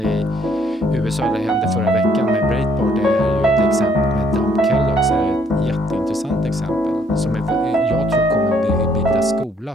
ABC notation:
X:1
M:4/4
L:1/8
Q:"Swing" 1/4=153
K:C#m
V:1 name="Grand piano"
z6 g f- | f e2 d4 c- | c e2 d4 e- | e f2 z4 z |
z6 f e- | e d2 c3 e2 |]
V:2 name="Grand piano"
G,,,2 [B,CE] z G,,,2 [B,CE] z | F,,2 [G,A,EF] z C,,2 [G,A,EF] z | C,,2 [G,A,EF] z C,,2 [G,A,EF] z | C,,2 [B,CE] z G,,,2 [B,CE] z |
G,,,2 [B,CE] z G,,,2 [B,CE] z | A,,,2 [A,C=G] z E,,,2 [A,CG] z |]